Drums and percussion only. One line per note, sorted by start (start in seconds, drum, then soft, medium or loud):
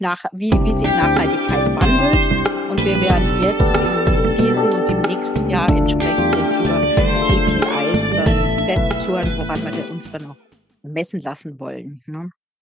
0.52 kick loud
0.52 closed hi-hat medium
0.84 closed hi-hat medium
1.16 cross-stick loud
1.16 closed hi-hat medium
1.49 closed hi-hat medium
1.81 kick medium
1.81 closed hi-hat medium
2.13 kick medium
2.13 closed hi-hat medium
2.45 cross-stick loud
2.45 closed hi-hat medium
2.78 closed hi-hat medium
3.10 kick loud
3.10 closed hi-hat medium
3.42 closed hi-hat medium
3.60 kick medium
3.74 cross-stick loud
3.74 closed hi-hat medium
4.07 kick medium
4.07 closed hi-hat medium
4.39 closed hi-hat medium
4.72 closed hi-hat medium
5.04 cross-stick loud
5.04 closed hi-hat medium
5.36 closed hi-hat medium
5.68 kick loud
5.68 closed hi-hat medium
6.00 closed hi-hat medium
6.33 cross-stick loud
6.33 closed hi-hat medium
6.65 closed hi-hat medium
6.97 kick medium
6.97 closed hi-hat medium
7.29 kick medium
7.29 closed hi-hat medium
7.62 cross-stick loud
7.62 closed hi-hat medium
7.94 closed hi-hat medium
8.26 kick loud
8.26 closed hi-hat medium
8.58 closed hi-hat medium
8.76 kick medium
8.91 cross-stick loud
8.91 closed hi-hat medium
9.23 kick medium
9.23 closed hi-hat medium
9.55 snare soft
9.55 closed hi-hat medium
9.73 snare soft
9.87 closed hi-hat medium
10.05 snare medium
10.20 snare medium
10.20 closed hi-hat medium
10.52 snare medium
10.52 open hi-hat medium
10.70 snare medium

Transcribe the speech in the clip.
nach, wie, wie sich Nachhaltigkeit wandelt und wir werden jetzt in diesem und im nächsten Jahr entsprechend das über KPIs dann festzurren, woran wir uns dann auch messen lassen wollen. Ne?